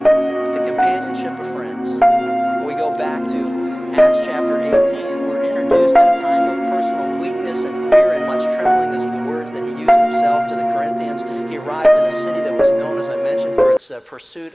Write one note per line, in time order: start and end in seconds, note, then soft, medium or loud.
0.00 1.98 A#2 medium
0.00 1.98 D#3 medium
0.00 1.98 A#3 medium
0.00 1.98 F#4 medium
0.05 2.00 C4 medium
0.05 0.75 D#5 loud
0.78 1.48 F#5 medium
2.02 5.91 C#3 medium
2.02 13.77 A#3 medium
2.02 3.96 C4 medium
2.02 5.91 F4 medium
2.02 3.94 F5 loud
3.98 7.88 C#4 medium
3.98 4.68 D#5 loud
4.72 5.67 C#5 medium
5.71 5.94 C5 medium
5.95 9.85 A#2 medium
5.95 9.85 D#3 medium
5.95 9.85 F#4 medium
5.95 7.88 F5 loud
7.92 13.77 C3 medium
7.92 8.62 D#5 loud
8.65 9.35 F#5 medium
9.88 13.77 C#3 medium
9.88 13.77 F4 medium
9.88 11.81 F5 loud
11.85 12.55 D#5 loud
12.59 13.54 C#5 medium
13.58 13.77 C5 medium